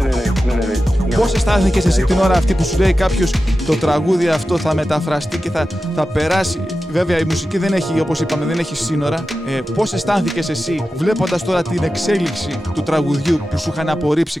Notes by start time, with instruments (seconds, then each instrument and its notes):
Already playing: sub bass A#1, ambient pad F4 A#4 D#5 G#5, string machine G#4
0.00 acid bass A#2, snare, cabasa
0.12 acid bass C#3, closed hi-hat, open hi-hat
0.25 sub bass A#1, acid bass A#2, ambient pad C#5, closed hi-hat, low conga, cabasa
0.37 acid bass C3, kick, snare, clap, closed hi-hat, cabasa
0.50 acid bass A#3, snare, cabasa
0.62 closed hi-hat, open hi-hat
0.74 sub bass A#1, acid bass A#2, snare, closed hi-hat, cabasa
0.87 acid bass A#2, kick, closed hi-hat, cabasa
0.99 acid bass C#3, low conga, cabasa
1.11 sub bass F1, acid bass A#2, snare, closed hi-hat, open hi-hat
1.24 acid bass C3, closed hi-hat, cabasa
1.36 acid bass A#3, kick, snare, clap, closed hi-hat, cabasa
1.49 sub bass A#1, grand piano C#4 F4 G#4 A#4, kick, cabasa
1.61 acid bass A#2, closed hi-hat, open hi-hat
1.74 acid bass A#2, snare, closed hi-hat, cabasa
1.86 sub bass A#1, acid bass C#3, kick, closed hi-hat, cabasa
1.98 acid bass A#2, cabasa
2.11 acid bass C3, grand piano C#4 F4 G#4 A#4, closed hi-hat, open hi-hat
2.23 sub bass A#1, acid bass A#3, snare, closed hi-hat, low conga, cabasa
2.35 kick, snare, clap, closed hi-hat, cabasa
2.48 acid bass A#2, snare, cabasa
2.60 acid bass A#2, closed hi-hat, open hi-hat
2.73 sub bass A#1, acid bass C#3, snare, closed hi-hat, cabasa
2.85 acid bass A#2, kick, closed hi-hat, cabasa
2.98 acid bass C3, cabasa
3.10 sub bass F1, acid bass A#3, clap, closed hi-hat, open hi-hat
3.22 snare, closed hi-hat, cabasa
3.34 acid bass A#2, kick, snare, clap, closed hi-hat, cabasa
3.47 sub bass G#1, acid bass A#2, snare, cabasa
3.59 acid bass C#3, snare, closed hi-hat, open hi-hat
3.66 snare, closed hi-hat
3.72 acid bass A#2, snare, closed hi-hat, cabasa
3.78 snare, closed hi-hat
3.84 acid bass F2, grand piano G#3 C4 D#4 F4, string machine D#5, closed hi-hat
3.97 acid bass G2
4.04 ambient pad D#5
4.08 acid bass F3, ambient pad C5
4.22 closed hi-hat
4.34 acid bass F2, clap, closed hi-hat
4.46 acid bass F2
4.58 acid bass G#2, clap
4.71 acid bass F2, closed hi-hat
4.83 acid bass G2, closed hi-hat
4.96 acid bass F3
5.21 acid bass F2, closed hi-hat
5.33 acid bass F2, clap, closed hi-hat
5.46 acid bass G#2
5.58 acid bass F2
5.70 acid bass G2, closed hi-hat
5.82 acid bass F3, closed hi-hat
6.07 acid bass F2
6.20 acid bass F2, closed hi-hat
6.32 acid bass G#2, clap, closed hi-hat
6.45 acid bass F2
6.57 acid bass G2
6.70 acid bass F3, closed hi-hat
6.82 closed hi-hat
6.94 acid bass F2
7.06 acid bass F2
7.19 acid bass G#2, closed hi-hat
7.31 acid bass F2, clap, closed hi-hat
7.44 acid bass G2
7.56 acid bass F3
7.69 closed hi-hat
7.81 acid bass A#2, grand piano C#4 F4 G#4 A#4, closed hi-hat
7.94 acid bass A#2
8.05 acid bass C#3, ambient pad A#4
8.18 acid bass A#2, closed hi-hat
8.30 acid bass C3, clap, closed hi-hat
8.41 acid bass A#3, ambient pad C#5
8.55 clap
8.68 acid bass A#2, closed hi-hat
8.80 acid bass A#2, closed hi-hat
8.93 acid bass C#3
9.05 acid bass A#2
9.18 acid bass C3, closed hi-hat
9.30 acid bass A#3, clap, closed hi-hat
9.54 acid bass A#2
9.67 acid bass A#2, closed hi-hat
9.79 acid bass C#3, closed hi-hat
9.92 acid bass A#2
10.04 acid bass C3
10.17 acid bass A#3, closed hi-hat
10.29 clap, closed hi-hat
10.41 acid bass A#2
10.54 acid bass A#2
10.66 acid bass C#3, closed hi-hat
10.78 acid bass A#2, closed hi-hat
10.91 acid bass C3
11.03 acid bass A#3
11.16 closed hi-hat
11.28 acid bass A#2, clap, closed hi-hat
11.41 acid bass A#2
11.53 acid bass C#3
11.65 acid bass A#2, closed hi-hat
11.77 acid bass F2, grand piano G#3 C4 D#4 F4, closed hi-hat
11.90 acid bass G2, ambient pad G#5
11.96 ambient pad C5
12.02 acid bass F3
12.15 closed hi-hat
12.27 acid bass F2, clap, closed hi-hat
12.37 acid bass F2, ambient pad D#5
12.52 acid bass G#2, clap
12.65 acid bass F2, closed hi-hat
12.77 acid bass G2, closed hi-hat
12.89 acid bass F3
13.14 acid bass F2, closed hi-hat
13.26 acid bass F2, clap, closed hi-hat
13.39 acid bass G#2
13.51 acid bass F2
13.64 acid bass G2, closed hi-hat
13.76 acid bass F3, closed hi-hat
14.01 acid bass F2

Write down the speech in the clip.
ναι, ναι, ναι, ναι, ναι. ναι. Πώς αισθάνθηκες εσύ την ώρα αυτή που σου λέει κάποιος το τραγούδι αυτό θα μεταφραστεί και θα, θα περάσει; Βέβαια η μουσική δεν έχει, όπως είπαμε, δεν έχει σύνορα. Ε, Πώς αισθάνθηκες εσύ βλέποντας τώρα την εξέλιξη του τραγουδιού που σου είχαν απορρίψει